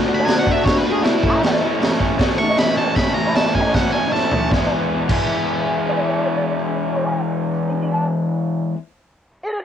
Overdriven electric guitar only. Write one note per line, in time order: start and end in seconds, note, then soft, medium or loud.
0.06 0.25 D3 medium
0.06 0.26 A3 medium
0.06 0.26 D4 medium
0.06 0.27 F#4 medium
0.26 0.43 D3 loud
0.26 0.45 A3 loud
0.26 0.45 D4 loud
0.26 0.46 F#4 loud
0.45 0.62 D3 medium
0.45 0.64 A3 medium
0.45 0.64 D4 medium
0.45 0.64 F#4 medium
0.63 0.82 D3 loud
0.63 0.84 A3 loud
0.63 0.85 D4 medium
0.63 0.85 F#4 loud
0.84 1.02 D3 medium
0.84 1.04 A3 medium
0.84 1.04 D4 loud
0.84 1.04 F#4 medium
1.03 1.21 D3 medium
1.03 1.22 A3 medium
1.03 1.22 D4 medium
1.03 1.22 F#4 loud
1.21 1.40 A2 medium
1.21 1.41 E3 medium
1.21 1.42 A3 medium
1.21 1.42 C#4 loud
1.21 1.43 E4 medium
1.41 1.60 A2 medium
1.41 1.61 E3 medium
1.41 1.61 A3 loud
1.41 1.62 C#4 medium
1.41 1.62 E4 loud
1.60 1.79 A2 medium
1.60 1.80 E3 medium
1.60 1.81 A3 medium
1.60 1.81 C#4 medium
1.60 1.82 E4 medium
1.79 1.98 A2 medium
1.79 1.99 E3 loud
1.79 1.99 A3 loud
1.79 2.00 C#4 loud
1.79 2.01 E4 medium
1.98 2.16 A2 medium
1.98 2.18 E3 medium
1.98 2.18 A3 medium
1.98 2.18 C#4 medium
1.98 2.20 E4 medium
2.17 2.36 A2 medium
2.17 2.37 E3 medium
2.17 2.37 A3 medium
2.17 2.38 C#4 medium
2.17 2.39 E4 loud
2.37 2.56 A2 medium
2.37 2.57 E3 medium
2.37 2.57 A3 medium
2.37 2.57 C#4 medium
2.37 2.59 E4 medium
2.57 2.74 A2 medium
2.57 2.76 E3 medium
2.57 2.75 A3 medium
2.57 2.76 C#4 loud
2.57 2.77 E4 medium
2.75 2.93 A2 medium
2.75 2.93 E3 medium
2.75 2.94 A3 medium
2.75 2.95 C#4 medium
2.75 2.95 E4 medium
2.94 3.12 A2 medium
2.94 3.14 E3 medium
2.94 3.14 A3 medium
2.94 3.14 C#4 loud
2.94 3.16 E4 loud
3.14 3.32 A2 medium
3.14 3.33 E3 medium
3.14 3.33 A3 medium
3.14 3.34 C#4 medium
3.14 3.35 E4 medium
3.33 3.51 A2 medium
3.33 3.52 E3 medium
3.33 3.53 A3 medium
3.33 3.53 C#4 loud
3.33 3.54 E4 medium
3.52 3.73 A2 medium
3.52 3.73 E3 medium
3.52 3.74 A3 medium
3.52 3.75 C#4 loud
3.52 3.75 E4 medium
3.74 3.92 A2 medium
3.74 3.93 E3 medium
3.74 3.93 A3 medium
3.74 3.95 C#4 loud
3.74 3.95 E4 loud
3.93 4.11 A2 medium
3.93 4.12 E3 medium
3.93 4.13 A3 medium
3.93 4.13 C#4 medium
3.93 4.14 E4 medium
4.12 4.32 A2 medium
4.12 4.32 E3 medium
4.12 4.33 A3 medium
4.12 4.33 C#4 medium
4.12 4.34 E4 medium
4.33 4.50 A2 medium
4.33 4.50 E3 medium
4.33 4.51 A3 medium
4.33 4.51 C#4 medium
4.33 4.51 E4 medium
4.51 5.08 E3 medium
4.51 5.10 G#3 medium
4.51 5.11 B3 medium
4.51 5.12 E4 loud
4.51 5.12 G#4 medium
5.09 8.74 E3 loud
5.09 8.75 G#3 medium
5.09 8.76 B3 medium
5.09 8.77 E4 loud
5.09 8.77 G#4 medium